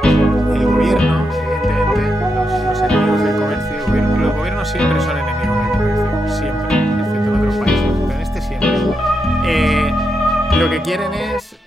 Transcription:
<<
  \new Staff \with { instrumentName = "Horn section" } { \time 12/8 \key gis \minor \tempo 4. = 63 << { gis''1.~ | gis''1.~ | gis''1. | } \\ { <b' dis''>1.~ | <b' dis''>1. | <d'' e''>1. | } >> }
  \new Staff \with { instrumentName = "Tonewheel organ" } { \time 12/8 \key gis \minor <gis' cis''>8 r8 b'8 gis'8 b'4 <g' gis'>8 <eis' fis'>4 <dis' gis'>4 r8 | r4. cis''8 b'4 gis'8 dis'4. gis4~ | gis4 r4 <d'' dis''>2. cis''8 b'8 | }
  \new Staff \with { instrumentName = "Tonewheel organ" } { \time 12/8 \key gis \minor <gis b dis'>4. r1 r8 | <gis b dis'>8 r1 r4. | <fis gis d'>8 r4 <fis gis d'>8 r1 | }
  \new Staff \with { instrumentName = "Clean electric guitar" } { \time 12/8 \key gis \minor <gis, dis b dis'>8 r4 <gis, dis b dis'>8 r2 r8 <gis, dis b dis'>8 r4 | r4. <gis, dis b dis'>8 r2 r8 <gis, dis b dis'>8 r4 | <e b d' gis'>8 r4 <e b d' gis'>8 r2 r8 <e b d' gis'>8 r4 | }
  \new Staff \with { instrumentName = "Upright bass" } { \clef bass \time 12/8 \key gis \minor gis,,4. dis,4 gis,,8 gis,,4. gis,4 gis,,16 r16 | gis,,4. dis,4 gis,,8 gis,,4. gis,4 gis,,16 r16 | e,,4. b,,4 e,,8 e,,4. e,4 cis,16 r16 | }
>>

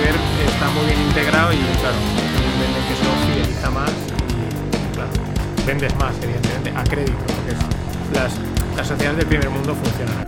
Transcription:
<<
  \new Staff \with { instrumentName = "Distorted electric guitar" } { \clef bass \time 4/4 \key g \minor \tempo 4 = 140 <g, d g>4 <bes, f bes>4 <g, d g>8 <bes, f bes>8 <g, d>8 <f c' f'>8 | <aes, ees aes>4 <ees bes ees'>8 <c g c'>4. <d a d'>4 | r1 | r1 |
r1 | r1 | }
  \new Staff \with { instrumentName = "Distorted electric guitar" } { \clef bass \time 4/4 \key g \minor <g, d g>4 <bes, f bes>4 <g, d g>8 <bes, f bes>8 <g, d>8 <f c' f'>8 | <aes, ees aes>4 <ees bes ees'>8 <c g c'>4. <d a d'>4 | r1 | r1 |
r1 | r1 | }
  \new Staff \with { instrumentName = "Overdriven electric guitar" } { \clef bass \time 4/4 \key g \minor <g, d g>4 <bes, f bes>4 <g, d g>8 <bes, f bes>8 <g, d>8 <f c' f'>8 | <aes, ees aes>4 <ees bes ees'>8 <c g c'>4. <d a d'>4 | r1 | r1 |
r1 | r1 | }
  \new Staff \with { instrumentName = "Picked electric bass" } { \clef bass \time 4/4 \key g \minor g,,4 bes,,4 g,,8 bes,,8 g,,8 f,8 | aes,,4 ees,8 c,4. d,4 | g,,8 g,,8 g,,8 f,,8 g,,8 g,,8 g,,8 g,,8 | g,,8 g,,8 g,,8 f,,8 g,,8 g,,8 g,,8 g,,8 |
f,,8 f,,8 f,,8 ees,8 f,,8 f,,8 f,,8 f,,8 | f,,8 f,,8 f,,8 ees,8 f,,8 f,,8 f,,8 f,,8 | }
  \new DrumStaff \with { instrumentName = "Drums" } \drummode { \time 4/4 <hho bd>8 hho8 <hho sn>8 hho8 <hho bd>8 <hho bd>8 <hho sn>8 <hho bd sn>8 | <hho bd>8 hho8 <hho sn>8 <hho bd>8 hho8 hho8 sn8 toml16 tomfh16 | <cymc bd>8 <bd cymr>8 <cymr sn>8 cymr16 bd16 <bd cymr>8 cymr8 <cymr sn>8 cymr8 | <bd cymr>8 <bd cymr>8 <cymr sn>8 cymr16 bd16 <bd cymr>8 cymr8 <cymr sn>8 cymr8 |
<bd cymr>8 <bd cymr>8 <cymr sn>8 cymr16 bd16 <bd cymr>8 cymr8 <cymr sn>8 cymr8 | <bd cymr>8 cymr8 <cymr sn>8 <bd cymr>16 bd16 <bd cymr>8 cymr8 <cymr sn>8 <cymr sn>8 | }
>>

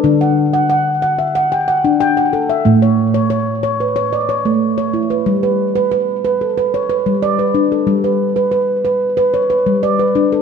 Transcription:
<<
  \new Staff \with { instrumentName = "Handpan" } { \time 4/4 \key g \lydian \tempo 4 = 92 << { a'16 fis''8. fis''8. e''8 g''16 fis''8 g''16 fis''8 e''16~ | e''16 cis''8. cis''8. b'8 d''16 cis''8. cis''8 b'16~ | b'16 b'8. b'8. a'8 cis''16 b'8 d''16 b'8 a'16~ | a'16 b'8. b'8. r8 cis''16 b'8 d''16 b'8 a'16 | } \\ { d'8 r16 fis''8 r16 fis''8 fis''8 r16 d'8 r16 a'8 | a8 r16 cis''8 r16 cis''8 cis''8 r16 a8 r16 e'8 | g8 r16 b'8 r16 b'8 b'8 r16 g8 r16 d'8 | r8. b'8 r16 b'8 b'8 r16 g8 r16 d'8 | } >> }
  \new Staff \with { instrumentName = "Handpan" } { \clef bass \time 4/4 \key g \lydian d1 | a,1 | r1 | g1 | }
>>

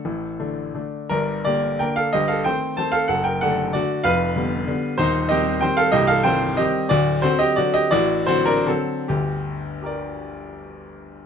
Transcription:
<<
  \new Staff \with { instrumentName = "Grand piano" } { \time 3/4 \key g \minor \tempo 4 = 178 << { <a' fis''>2~ <a' fis''>8 r8 | <d' bes'>4 <g' d''>4 <bes' g''>8 <a' f''>8 | <g' ees''>8 <a' f''>8 <c'' g''>4 <c'' a''>8 <a' f''>8 | <a' fis''>8 <bes' g''>8 <a' fis''>4 <fis' d''>4 |
<b' f''>2. | <ees' c''>4 <g' ees''>4 <c'' g''>8 <a' f''>8 | <g' ees''>8 <a' f''>8 <c'' g''>4 <g' ees''>4 | <fis' d''>4 <fis' c''>8 <g' ees''>8 <fis' d''>8 <g' ees''>8 |
<fis' d''>4 <fis' c''>8 <d' bes'>8 <c' a'>4 | g'2.~ | g'2. | } \\ { r2. | r2. | r2. | r2. |
r2. | r2. | r2. | r2. |
r2. | r2 <g' bes' d''>4~ | <g' bes' d''>2. | } >> }
  \new Staff \with { instrumentName = "Grand piano" } { \clef bass \time 3/4 \key g \minor <a,, a,>4 <d a d'>4 <d a d'>4 | <g,, g,>4 <d bes d'>4 <d bes d'>4 | <g,, g,>4 <ees a c'>4 <ees a c'>4 | <fis,, fis,>4 <d a d'>4 <d a d'>4 |
<f,, f,>4 <d g b>4 <d g b>4 | <ees,, ees,>4 <ees g c'>4 <ees g c'>4 | <c,, c,>4 <ees g c'>4 <ees g c'>4 | <d,, d,>4 <d fis c'>4 <d fis c'>4 |
<a,, a,>4 <d fis c'>4 <d fis>4 | <g,, d,>2.~ | <g,, d,>2. | }
>>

